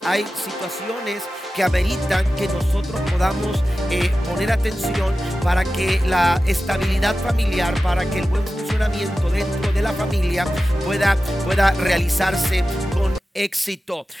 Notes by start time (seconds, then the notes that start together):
Already playing: D3 G3 A3 G4 A4, noise sweep, riser
0.03 C4 F4 G4 A4 C5, snare, open hi-hat
0.14 snare, shaker
0.26 C4 F4 G4 A4 C5, kick, snare, closed hi-hat, shaker
0.38 snare, closed hi-hat, shaker
0.49 G1 C4 F4 G4 A4 C5, snare, open hi-hat
0.61 snare, closed hi-hat, shaker
0.73 C4 F4 G4 A4 C5
0.96 C4 F4 G4 A4 C5
1.20 C4 F4 G4 A4 C5
1.43 C4 F4 G4 A4 C5, snare
1.55 snare
1.67 C2 D#3 G3 C4 D4 D#4 G4 C5 D5, kick, closed hi-hat, crash, sub drop, shaker
1.78 closed hi-hat, shaker
1.90 C2 D4 D#4 G4 C5 D5, open hi-hat
2.02 closed hi-hat, shaker
2.13 kick, clap, closed hi-hat, shaker
2.25 C2 D4 D#4 G4 C5 D5, closed hi-hat, shaker
2.37 open hi-hat
2.49 C2 D4 D#4 G4 C5 D5, closed hi-hat, shaker
2.60 kick, closed hi-hat, shaker
2.72 closed hi-hat, shaker
2.84 open hi-hat
2.96 C2 D4 D#4 G4 C5 D#5, cross-stick, closed hi-hat, shaker
3.07 kick, clap, closed hi-hat, shaker
3.19 C2 D4 D#4 G4 C5 D#5, closed hi-hat, shaker
3.31 open hi-hat
3.42 closed hi-hat, shaker
3.54 A#1 D3 A#3 D4 F4 G4 A#4 D5, kick, closed hi-hat, shaker
3.66 closed hi-hat, shaker
3.78 A#1 D4 F4 G4 A#4 D5, open hi-hat
3.89 closed hi-hat, shaker
4.01 kick, clap, closed hi-hat, shaker
4.13 A#1 D4 F4 G4 A#4 D5, closed hi-hat, shaker
4.25 open hi-hat
4.36 A#1 D4 F4 G4 A#4 D5, closed hi-hat, shaker
4.48 kick, closed hi-hat, shaker
4.60 closed hi-hat, shaker
4.71 cross-stick, open hi-hat
4.83 A#1 D4 F4 G4 A#4 F5, clap, closed hi-hat, shaker
4.95 kick, clap, closed hi-hat, shaker
5.07 A#1 D4 F4 G4 A#4 F5, closed hi-hat, shaker
5.18 open hi-hat
5.30 closed hi-hat, shaker
5.42 F1 C3 A3 C4 F4 G4 A4 C5, kick, closed hi-hat, shaker
5.54 closed hi-hat, shaker
5.65 F1 C4 F4 G4 A4 C5, open hi-hat
5.77 closed hi-hat, shaker
5.88 kick, clap, closed hi-hat, shaker
6.00 F1 C4 F4 G4 A4 C5, closed hi-hat, shaker
6.12 open hi-hat
6.24 F1 C4 F4 G4 A4 C5, closed hi-hat, shaker
6.36 kick, closed hi-hat, shaker
6.47 closed hi-hat, shaker
6.59 open hi-hat
6.71 F1 C4 F4 G4 A4 D5, cross-stick, closed hi-hat, shaker
6.82 kick, clap, closed hi-hat, shaker
6.94 F1 C4 F4 G4 A4 D5, closed hi-hat, shaker
7.06 open hi-hat
7.18 shaker
7.29 G1 D3 G3 A3 D4 G4 A4 D5, kick, closed hi-hat, shaker
7.41 closed hi-hat, shaker
7.53 G1 A3 D4 G4 A4 D5, open hi-hat
7.65 closed hi-hat, shaker
7.76 kick, clap, closed hi-hat, shaker
7.88 G1 A3 D4 G4 A4 D5, closed hi-hat, shaker
8.00 open hi-hat
8.11 G1 A3 D4 G4 A4 D5, closed hi-hat, shaker
8.23 kick, closed hi-hat, shaker
8.35 cross-stick, closed hi-hat, shaker
8.47 cross-stick, open hi-hat
8.58 clap, closed hi-hat, shaker
8.70 kick, clap, closed hi-hat, shaker
8.82 G2 A3 D4 G4 A4 F5, closed hi-hat, shaker
8.93 open hi-hat
9.05 closed hi-hat, shaker
9.17 C2 D#3 C4 D4 D#4 G4 C5 D5, kick, closed hi-hat, shaker
9.29 closed hi-hat, shaker
9.40 C2 D4 D#4 G4 C5 D5, open hi-hat
9.52 closed hi-hat, shaker
9.63 kick, clap, closed hi-hat, shaker
9.75 C2 D4 D#4 G4 C5 D5, closed hi-hat, shaker
9.87 open hi-hat
9.99 C2 D4 D#4 G4 C5 D5, shaker
10.11 kick, closed hi-hat, shaker
10.22 closed hi-hat, shaker
10.34 open hi-hat
10.46 C2 D4 D#4 G4 C5 D#5, cross-stick, closed hi-hat, shaker
10.57 kick, clap, closed hi-hat, shaker
10.69 C2 D4 D#4 G4 C5 D#5, closed hi-hat, shaker
10.81 open hi-hat
10.93 closed hi-hat, shaker
11.04 A#1 D3 A#3 D4 F4 G4 A#4 D5, kick, closed hi-hat, shaker
11.16 closed hi-hat, shaker
11.28 A#1 D4 F4 G4 A#4 D5, open hi-hat
11.39 closed hi-hat, shaker
11.51 kick, clap, closed hi-hat, shaker
11.63 A#1 D4 F4 G4 A#4 D5, closed hi-hat, shaker
11.75 open hi-hat
11.86 A#1 D4 F4 G4 A#4 D5, closed hi-hat, shaker
11.98 kick, closed hi-hat, shaker
12.10 closed hi-hat, shaker
12.22 cross-stick, open hi-hat
12.33 A#1 D4 F4 G4 A#4 F5, clap, closed hi-hat, shaker
12.45 kick, clap, closed hi-hat, shaker
12.57 A#1 D4 F4 G4 A#4 F5, closed hi-hat, shaker
12.68 open hi-hat
12.80 closed hi-hat, shaker
12.92 F1 C3 A3 C4 F4 G4 A4 C5, kick, closed hi-hat, shaker
13.03 closed hi-hat, shaker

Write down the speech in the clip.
Hay situaciones que ameritan que nosotros podamos poner atención para que la estabilidad familiar, para que el buen funcionamiento dentro de la familia pueda, pueda realizarse con éxito.